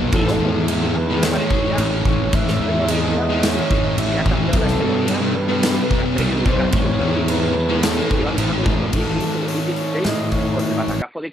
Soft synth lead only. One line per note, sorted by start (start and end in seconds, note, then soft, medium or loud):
0.11 0.63 A4 loud
0.94 1.25 B4 loud
1.23 2.06 C#5 loud
2.07 2.36 C#5 loud
2.34 2.92 E5 loud
2.90 3.47 D#5 loud
3.45 4.01 C#5 loud
3.99 4.40 E5 loud
4.55 5.39 A4 loud
5.37 6.19 B4 medium
6.48 6.76 C5 loud
6.75 7.31 C#5 loud
7.29 7.86 B4 loud
7.84 8.39 A4 medium
8.94 9.49 A4 loud
9.48 9.74 C#5 medium
9.75 10.02 C#5 loud
10.05 10.34 D#5 loud
10.32 11.02 C#5 loud